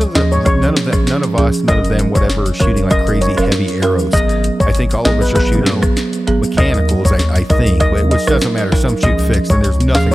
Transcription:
0.01 closed hi-hat, shaker
0.15 D#2 F3 C#4 G#4 D#5, snare, closed hi-hat, shaker
0.32 C#5, shaker
0.45 C#2 F3 C#4 G#4 C#5, kick, closed hi-hat, shaker
0.62 shaker
0.77 snare, closed hi-hat, shaker
0.92 F3 C#4 G#4, kick, cross-stick, shaker
1.07 snare, closed hi-hat, shaker
1.23 closed hi-hat, shaker
1.38 C#2 F3 C#4 G#4, closed hi-hat
1.54 shaker
1.68 F#1 F#3 C#4 A#4 D#5, kick, closed hi-hat, shaker
1.84 closed hi-hat, shaker
1.99 closed hi-hat, shaker
2.15 F#1 C#5, kick, shaker
2.30 snare, closed hi-hat, shaker
2.46 closed hi-hat, shaker
2.60 F1 F#3 C#4 A#4 C#5, kick, closed hi-hat, shaker
2.77 shaker
2.90 F#1 F#3 C#4 A#4 D#5, kick, closed hi-hat, shaker
3.07 closed hi-hat, shaker
3.21 C#5, closed hi-hat, shaker
3.37 F1 F#3 C#4 A#4, cross-stick, shaker
3.52 snare, closed hi-hat, shaker
3.68 closed hi-hat, shaker
3.82 F#3 C#4 A#4, closed hi-hat, high timbale, shaker
3.99 shaker
4.13 G#1 F#3 B3 G#4 D#5, kick, closed hi-hat, shaker
4.29 closed hi-hat, shaker
4.44 closed hi-hat, shaker
4.60 G#1 C#5, kick, shaker
4.75 closed hi-hat, shaker
4.91 closed hi-hat, shaker
5.05 A#1 F#3 B3 G#4 D#5, snare, closed hi-hat, shaker
5.21 B4, shaker
5.35 G#1 F#3 B3 G#4 B4, kick, closed hi-hat, shaker
5.52 shaker
5.66 snare, closed hi-hat, shaker
5.82 F#3 B3 G#4, kick, cross-stick, shaker
5.97 snare, closed hi-hat, shaker
6.13 closed hi-hat, shaker
6.27 G#1 F#3 B3 G#4, closed hi-hat
6.44 shaker
6.58 D#2 F#3 D#4 A#4 D#5, kick, closed hi-hat, shaker
6.74 closed hi-hat, shaker
6.89 closed hi-hat, shaker
7.05 D#2 C#5, kick, shaker
7.19 snare, closed hi-hat, shaker
7.36 closed hi-hat, shaker
7.49 C#2 F#3 D#4 A#4 D#5, kick, closed hi-hat, shaker
7.67 shaker
7.80 D#2 F#3 D#4 A#4 D#5, kick, closed hi-hat, shaker
7.97 shaker
8.11 D#5, closed hi-hat, shaker
8.27 A#1 F#3 D#4 A#4, cross-stick, shaker
8.42 snare, closed hi-hat, shaker
8.58 closed hi-hat, shaker
8.72 F#3 D#4 A#4, kick, closed hi-hat, high timbale
8.88 shaker
9.03 C#2 F3 C#4 G#4 D#5, kick, closed hi-hat, shaker
9.19 closed hi-hat, shaker
9.34 closed hi-hat, shaker
9.50 C#2 C#5, kick, shaker
9.64 closed hi-hat, shaker
9.80 closed hi-hat, shaker
9.95 D#2 F3 C#4 G#4 F5, snare, closed hi-hat, shaker

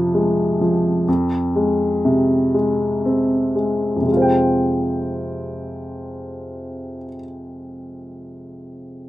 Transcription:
Already playing: F2 C3 F3
0.14 G#3
0.61 F3
1.08 F2
1.56 G#3
2.05 C3
2.54 G#3
3.05 C4
3.55 G#3
3.96 F2
4.01 C3
4.07 G#3
4.12 F4
4.17 C5
4.22 G5

